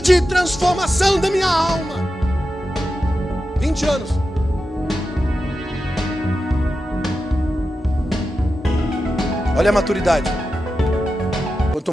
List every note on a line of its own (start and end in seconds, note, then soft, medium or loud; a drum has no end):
0.08 0.18 F#1 loud
0.08 4.33 F#3 medium
0.08 4.33 C#4 medium
0.08 4.33 A4 medium
0.08 kick loud
0.22 0.31 F#1 loud
0.48 0.58 F#1 medium
0.61 0.72 F#1 medium
0.61 snare loud
0.88 0.98 F#1 medium
0.88 kick medium
1.02 1.12 F#1 medium
1.15 1.25 F#1 loud
1.42 1.52 F#1 loud
1.56 1.65 F#1 loud
1.69 1.79 F#1 loud
1.69 snare loud
1.95 2.05 F#2 medium
2.22 2.32 F#1 loud
2.22 kick loud
2.36 2.45 F#1 loud
2.62 2.72 F#1 medium
2.76 2.86 F#1 loud
2.76 snare loud
3.02 3.12 F#1 medium
3.02 kick medium
3.16 3.26 F#1 medium
3.29 3.39 F#1 loud
3.56 3.66 F#1 loud
3.56 kick loud
3.69 3.79 F#1 loud
3.83 3.93 F#1 loud
3.83 snare loud
4.10 4.20 F#2 loud
4.10 kick loud
4.36 4.46 F#1 loud
4.36 8.61 B3 medium
4.36 8.61 D#4 medium
4.36 8.61 F#4 medium
4.36 kick loud
4.50 4.60 F#1 loud
4.77 4.87 F#1 loud
4.90 5.00 F#1 loud
4.90 snare loud
5.17 5.27 F#1 loud
5.17 kick medium
5.30 5.40 F#1 medium
5.44 5.54 F#1 loud
5.70 5.80 F#1 loud
5.84 5.94 F#1 loud
5.97 6.07 F#1 loud
5.97 snare loud
6.24 6.34 F#2 loud
6.51 6.61 F#1 loud
6.51 kick loud
6.64 6.74 F#1 medium
6.91 7.01 F#1 loud
7.04 7.14 F#1 loud
7.04 snare loud
7.31 7.41 F#1 loud
7.31 kick medium
7.45 7.54 F#1 medium
7.58 7.68 F#1 loud
7.85 7.95 F#1 medium
7.85 kick loud
7.98 8.08 F#1 loud
8.11 8.21 F#1 loud
8.11 snare loud
8.38 8.48 F#2 loud
8.38 kick loud
8.65 8.75 E1 loud
8.65 11.74 F#3 medium
8.65 10.75 G#3 medium
8.65 10.75 B3 medium
8.65 10.75 E4 medium
8.65 10.77 E4 medium
8.65 11.74 F#4 medium
8.65 10.75 G#4 medium
8.65 8.76 B4 medium
8.65 kick loud
8.65 crash medium
8.78 8.88 E1 loud
8.78 8.89 E5 medium
8.78 closed hi-hat soft
8.92 9.03 F#5 medium
8.92 closed hi-hat medium
9.05 9.15 E1 medium
9.05 9.16 E5 medium
9.05 closed hi-hat medium
9.18 9.29 E1 loud
9.18 9.29 F#5 medium
9.18 snare loud
9.32 9.43 G#5 medium
9.32 closed hi-hat soft
9.45 9.55 E1 loud
9.45 9.56 F#5 medium
9.45 kick medium
9.45 closed hi-hat medium
9.59 9.69 E1 medium
9.59 9.70 B4 medium
9.59 closed hi-hat medium
9.72 9.82 E1 loud
9.72 9.83 B4 medium
9.72 closed hi-hat medium
9.86 9.96 E5 medium
9.86 closed hi-hat medium
9.99 10.09 E1 loud
9.99 10.10 F#5 medium
9.99 closed hi-hat medium
10.12 10.22 E1 loud
10.12 10.23 E5 medium
10.12 closed hi-hat medium
10.26 10.36 E1 loud
10.26 10.37 F#5 medium
10.26 snare loud
10.39 10.50 G#5 medium
10.39 closed hi-hat medium
10.53 10.62 E2 loud
10.53 10.63 E5 medium
10.53 closed hi-hat medium
10.66 10.77 B4 medium
10.66 closed hi-hat medium
10.79 10.89 F#1 loud
10.79 11.74 A3 medium
10.79 11.74 C#4 medium
10.79 11.74 F#4 medium
10.79 11.74 A4 medium
10.79 10.90 A4 loud
10.79 kick loud
10.79 closed hi-hat medium
10.93 11.03 F#1 loud
10.93 11.03 C#5 medium
10.93 closed hi-hat medium
11.06 11.17 F#5 medium
11.06 closed hi-hat medium
11.19 11.29 F#1 medium
11.19 11.30 C#5 medium
11.19 closed hi-hat medium
11.33 11.43 F#1 loud
11.33 11.44 F#5 medium
11.33 snare loud
11.46 11.57 G#5 medium
11.46 closed hi-hat medium
11.59 11.70 F#1 loud
11.59 11.70 F#5 medium
11.59 kick medium
11.59 closed hi-hat medium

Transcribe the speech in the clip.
de transformação da minha alma. 20 anos. Olha a maturidade. Quanto